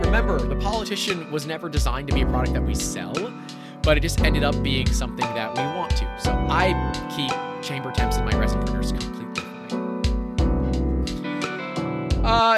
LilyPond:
<<
  \new Staff \with { instrumentName = "Clean electric guitar" } { \time 6/8 \key g \major \tempo 4. = 58 r2. | r2. | r2. | r2. |
r2. | r4 r16 <d' b'>16 <fis' d''>16 <e' c''>4~ <e' c''>16 | }
  \new Staff \with { instrumentName = "Grand piano" } { \time 6/8 \key g \major <fis' d''>4. r4. | r2. | r4. <d'' a''>8 <b' g''>4 | <b' fis''>8 <c'' a''>4 <b' g''>4 <a' fis''>8 |
<fis' d''>2 r4 | r2. | }
  \new Staff \with { instrumentName = "Grand piano" } { \clef bass \time 6/8 \key g \major <fis a b>2. | <d e fis b>4. r4. | <fis a b>2. | <d e fis b>8 r2 r8 |
<fis a b>4. r8 <fis a b>8 r8 | <d e fis b>8 r4. <b, d e fis>8 r8 | }
  \new Staff \with { instrumentName = "Analog synth bass" } { \clef bass \time 6/8 \key g \major g,,4 g,,8 r4. | c,4 fis,,8 r4 fis,,8 | g,,4 g,,8 r4. | c,4 fis,,8 r4 fis,,8 |
g,,4 g,,8 r4. | c,4 fis,,8 r4 fis,,8 | }
  \new DrumStaff \with { instrumentName = "Drums" } \drummode { \time 6/8 <hh bd>8 hh8 hh8 <hh ss>8 hh8 <hh bd>8 | <hh bd>8 hh8 hh8 <hh ss>8 hh8 <hh bd>8 | <hh bd>8 hh8 <hh bd>8 <hh ss>8 hh8 <hh bd>8 | <hh bd>8 hh8 hh8 <hh ss>8 hh8 <hh bd>8 |
<hh bd>8 hh8 hh8 <hh ss>8 hh8 <hh bd>8 | <hh bd>8 hh8 hh8 <hh ss>8 hh8 <hh bd>8 | }
>>